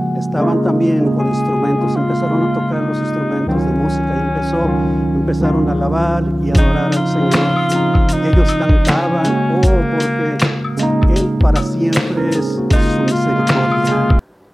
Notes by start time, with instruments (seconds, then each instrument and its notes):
Already playing: tine electric piano C#3 F3 G#3 A#3 F#4 F#5 G#5
0.38 tine electric piano C#3 G#3 A#3
0.43 tine electric piano F4
1.01 tine electric piano C#3 G#3
1.05 tine electric piano A#3 G#4
1.20 tenor saxophone G#4
1.76 tine electric piano C#3 G#3 A#3
1.81 tine electric piano F4
1.96 tenor saxophone F4
2.30 tine electric piano C#3 G#3 A#3
2.35 tine electric piano F4
2.73 tenor saxophone D#4
3.46 tine electric piano C#2 D#3 F#3, tenor saxophone C#4
3.50 tine electric piano C#4 F4
4.63 tine electric piano C#2 D#3 F#3
4.67 tine electric piano C#4 F4
5.39 tine electric piano C#2 D#3 F#3
5.43 tine electric piano C#4 F4
6.53 tine electric piano C#3 F3 C4, kick, closed hi-hat, shaker
6.58 tenor saxophone D#4, tine electric piano D#4
6.92 closed hi-hat, shaker
6.96 tenor saxophone F4
7.17 tine electric piano C#3 F3
7.21 tine electric piano C4 F4
7.31 finger snap, snare, closed hi-hat, shaker
7.56 high woodblock
7.69 tine electric piano C#3 F3 C4, closed hi-hat, shaker
7.75 tine electric piano D#4
7.94 kick, high woodblock
8.09 closed hi-hat, shaker
8.13 tenor saxophone D#4
8.33 kick
8.48 closed hi-hat, high woodblock, shaker
8.69 kick
8.85 finger snap, closed hi-hat, shaker
8.89 tenor saxophone C#4, snare
9.24 tine electric piano C#3 G#3 A#3, closed hi-hat, shaker
9.30 tine electric piano F#4
9.63 kick, closed hi-hat, shaker
9.67 tenor saxophone A#3
10.00 closed hi-hat, shaker
10.39 finger snap, snare, closed hi-hat, shaker
10.64 high woodblock
10.77 tine electric piano C#3 G#3 A#3, closed hi-hat, shaker
10.83 tine electric piano D#4
11.02 kick, high woodblock
11.16 closed hi-hat, shaker
11.41 kick
11.56 tine electric piano F4 C#5, closed hi-hat, high woodblock, shaker
11.93 tine electric piano D#4 C5, finger snap, closed hi-hat, shaker
11.97 snare
12.17 tine electric piano C#4 A#4
12.32 tine electric piano C4 G#4, closed hi-hat, shaker
12.57 tine electric piano A#3 F#4
12.70 tine electric piano C#3 G#3 A#3, tenor saxophone D#4, kick, closed hi-hat, shaker
12.76 tine electric piano F4
13.08 tenor saxophone F4, closed hi-hat, shaker
13.34 tine electric piano C#3 G#3 A#3
13.39 tine electric piano G#4
13.47 finger snap, snare, closed hi-hat, shaker
13.71 high woodblock
13.85 tine electric piano C3 G#3, closed hi-hat, shaker
13.90 tine electric piano C#3 A#3 G#4
14.09 kick, high woodblock